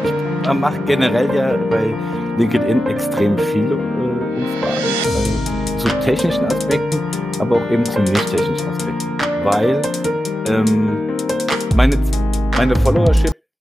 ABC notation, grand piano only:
X:1
M:4/4
L:1/8
Q:1/4=144
K:Cm
V:1 name="Grand piano" clef=bass
D, F, G,2 D B, G, F, | D, F, B,2 D C B, F, | E, G, B,2 E C B, G, | C, E, A,2 C B, A, E, |
D, F, G,2 D B, G, F, | D, F, B,2 D C B, F, | E, G, B,2 E C B, G, | C, E, A,2 C B, A, E, |]